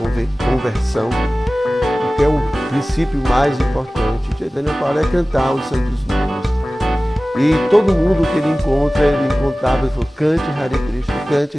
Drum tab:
HH |-x-x-x-o|px-x-x-o|px-x-x-o|px-x-x-o|
SD |--r---r-|--r---r-|--r---r-|--r---r-|
BD |oooooooo|oooooooo|oooooooo|oooooooo|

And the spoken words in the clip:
conversão, o que é o princípio mais importante. Chaitanya fala é cantar os santos nomes. E todo mundo que ele encontra, ele encontrava, ele falou, cante Hare Krishna, cante